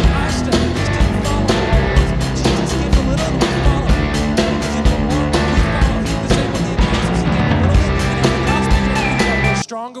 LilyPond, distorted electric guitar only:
\new Staff \with { instrumentName = "Distorted electric guitar" } { \clef bass \time 4/4 \key c \lydian \tempo 4 = 125 <e, b, e>8 <e, b,>8 <e, b,>8 <g a d'>8 <g a>8 <g a>8 <g a d'>8 <c e g>8 | <c e>8 <c e>8 <c e>8 <c e>8 <c e>8 <c e>8 <c e g>8 <c e>8 | <d a d'>8 <d a>8 <d a>8 <d a>8 <d a>8 <d a>8 <d a d'>8 <a, e a>8 | <a, e>8 <a, e>8 <a, e>8 <a, e>8 <b, fis b>8 <b, fis>8 <b, fis b>8 <b, fis>8 |
<c e g c' g'>8 <c e g c' g'>8 <c e g c' g'>8 <c e g c' g'>8 <c e g c' g'>8 <c e g c' g'>8 <c e g c' g'>8 <c e g c' g'>8 | }